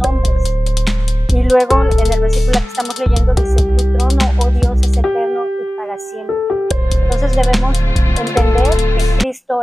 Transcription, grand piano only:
0.04 C5
1.70 A4
3.37 G4
5.04 G4
6.29 A4
6.50 G4
6.71 C5
8.37 A4

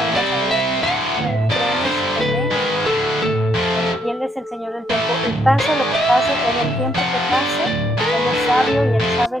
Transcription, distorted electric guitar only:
Already playing: A2 E3 A3
0.14 C3 G3 C4
0.82 D2 A2 D3
1.17 D2 A2
1.50 F2 C3 F3
1.83 G2 D3 G3
2.18 D2 A2
2.51 G#2 D#3 G#3
2.85 D2 A2 D3
3.21 D2 A2
3.54 F2 C3 F3
4.90 A2 E3 A3
5.25 D2 A2
5.59 G#2 D#3 G#3
5.92 A2 E3 A3
6.25 D2 A2 D3
6.60 D2 A2
6.95 F2 C3 F3
7.29 G2 D3 G3
7.64 D2 A2
7.97 G#2 D#3 G#3
8.32 D2 A2 D3
8.66 D2 A2
9.00 F2 C3 F3

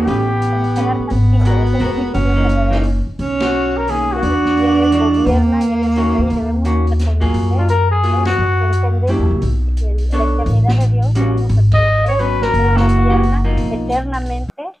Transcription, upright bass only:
0.07 A1
0.99 muted upright bass stroke
1.11 G#1
1.80 F1
2.15 F#1
3.07 muted upright bass stroke
3.19 B1
4.23 E2
5.26 D#2
6.18 D2
6.31 D#2
7.34 F#2
8.38 F#2
9.19 E2
9.30 C2
9.43 B1
10.46 A1
11.49 G#1
12.54 F#1
13.57 B1

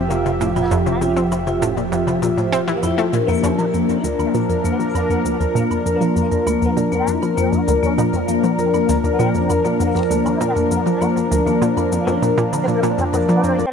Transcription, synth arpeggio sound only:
0.11 C3
0.26 C3
0.41 A2
0.56 A#2
0.71 F2
0.86 C3
1.01 C3
1.16 C4
1.32 C3
1.47 C3
1.62 A2
1.77 A#2
1.92 F2
2.07 C3
2.22 A#2
2.38 A2
2.52 C4
2.68 E3
2.83 F2
2.98 A3
3.13 A#2
3.28 F2
3.43 F2
3.58 F3
3.74 F2
3.89 F2
4.04 D2
4.19 D#2
4.35 A#2
4.49 F2
4.64 F2
4.79 F3
4.95 F2
5.10 F2
5.25 D2
5.40 D#2
5.55 A#2
5.70 F2
5.86 F2
6.01 F3
6.16 F2
6.31 F2
6.47 D2
6.62 D#2
6.77 A#2
6.92 F2
7.07 F2
7.22 F3
7.38 F2
7.53 F2
7.68 D2
7.83 D#2
7.98 A#2
8.13 F2
8.28 F2
8.44 F3
8.59 F2
8.74 F2
8.89 D2
9.04 D#2
9.19 A#2
9.35 F2
9.50 F2
9.65 F3
9.80 F2
9.95 F2
10.10 D2
10.26 D#2
10.41 A#2
10.56 F2
10.71 F2
10.86 F3
11.01 F2
11.16 F2
11.31 D2
11.46 D#2
11.62 A#2
11.77 F2
11.92 F2
12.07 F2
12.22 A#2
12.38 A#2
12.53 D3
12.68 A#2
12.83 A#2
12.98 F2
13.13 F2
13.29 F3
13.44 F2
13.59 F2

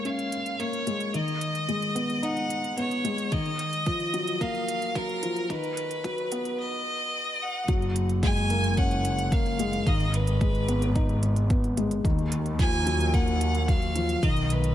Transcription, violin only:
0.05 F5
0.60 C#5
1.14 D#5
2.24 F#5
2.78 C#5
3.32 D#5
4.41 F5
4.96 A#4
5.50 B4
6.60 D#5
7.42 F#5
8.23 G#5
8.78 F#5
9.32 F5
9.87 D#5
10.14 B4
12.59 G#5
13.14 F#5
13.69 F5
14.23 D#5
14.51 B4

